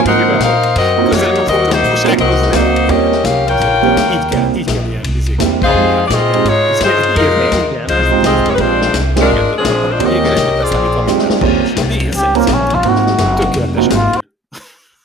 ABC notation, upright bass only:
X:1
M:4/4
L:1/8
Q:"Swing" 1/4=169
K:Ebmix
V:1 name="Upright bass" clef=bass
A,,2 B,,2 _G,,2 F,,2 | E,,2 B,,,2 C,,2 D,,2 | E,,2 C,,2 B,,,2 E,,2 | C,, z B,,,2 C,,2 =E,,2 |
F,,2 B,,2 A,,2 G,,2 | F,,2 E,,2 (3D,, C,, A,,, (3C,, A,,, F,,, | B,,,2 C,,2 A,,, z B,,,2 | E,,2 C,,2 B,,,2 =D,, z |
E,, z C,,2 D,,2 B,,,2 | A,,,2 _G,,,2 F,,,2 A,,, z |]